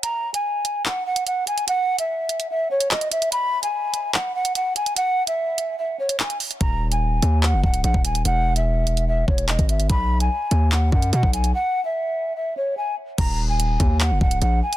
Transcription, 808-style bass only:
X:1
M:4/4
L:1/16
Q:1/4=146
K:Ebphr
V:1 name="808-style bass" clef=bass
z16 | z16 | z16 | z16 |
E,,,6 E,,3 G,,, D,,,2 B,,, z3 | =E,,,8- E,,,2 E,,,3 ^G,,,3 | =B,,,4 z2 ^D,,4 ^F,,2 =B,, B,,,3 | z16 |
E,,,6 E,,3 G,,, D,,,2 B,,,2 z2 |]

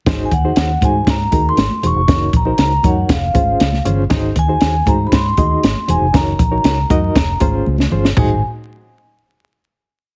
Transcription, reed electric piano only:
X:1
M:4/4
L:1/16
Q:1/4=118
K:Abmix
V:1 name="Reed electric piano"
[EGAc]2 z [EGAc]2 z [EGAc]3 z [EGAB]3 z [EGAc] z | [EGBd]2 z [EGBc]2 z [EGBd]2 z2 [DFAc]3 z [DFAc] z | [EGAc]2 z [EGAc]2 z [EGAc]3 z [EGAe]3 z [EGAc] z | [EGBd]2 z [EGBd]2 z [EGBe]2 z2 [DFAc]3 z [DFAc] z |
[EGAc]2 z12 z2 |]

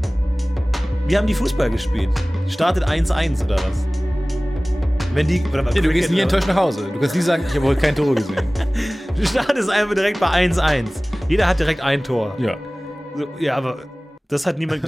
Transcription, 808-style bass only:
X:1
M:4/4
L:1/16
Q:1/4=169
K:Bm
V:1 name="808-style bass" clef=bass
B,,,8- B,,,2 B,,,4 F,,,2- | F,,,3 B,,,4- B,,, E,,2 F,,2 z4 | B,,,8- B,,,2 B,,,4 F,,,2- | F,,,3 B,,,4- B,,, E,,2 D,,2 C,,4 |
z16 | z16 | z16 | z16 |
z16 | z16 |]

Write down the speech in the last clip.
Wir haben die Fußball gespielt. Startet 1-1 oder was? Wenn die. Oder Ja, du gehst nie enttäuscht nach Hause. Du kannst nie sagen, ich habe heute kein Tor gesehen. Du startest einfach direkt bei 1-1. Jeder hat direkt ein Tor. Ja. So, ja, aber das hat niemand.